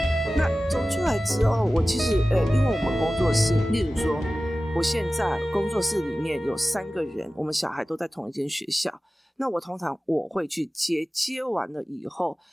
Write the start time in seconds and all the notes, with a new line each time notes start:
Already playing: E5
0.03 D#2, hi-hat pedal, ride
0.25 A3 D#4 G#4 C#5 D#5
0.37 E2 C#5, snare, ride
0.59 kick
0.71 F#2 G#3 C#4 F#4 E5, ride
0.75 B4
1.06 G#2, hi-hat pedal, ride
1.29 G#3 C#4 F#4 B4
1.40 A2, ride
1.53 snare
1.65 snare
1.76 E2 F#3 B3 E4 A4, ride
1.88 B1
1.98 A1 D#5, snare
2.11 A1, hi-hat pedal, ride
2.33 F#3 B3 E4 G#4 C#5
2.46 G#1 D#5, ride
2.68 muted upright bass stroke, snare
2.73 E5
2.82 F#1 F#3 B3 E4 A4, mid tom
2.95 floor tom
3.06 floor tom
3.18 A1 F#3 B3 E4 A4, floor tom, hi-hat pedal
3.32 snare
3.44 mid tom
3.56 E2, snare
3.81 kick, crash
3.91 D#2 D#3
3.96 D#2 A#3 F#4 A#4, kick, snare
4.03 A#4
4.16 D#2 D#3
4.21 D#2 A#3 A#4, kick, crash
4.25 F#4 A#4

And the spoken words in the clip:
那走出来之后，我其实呃，因为我们工作室，例如说。我现在工作室里面有三个人，我们小孩都在同一间学校。那我通常我会去接，接完了以后，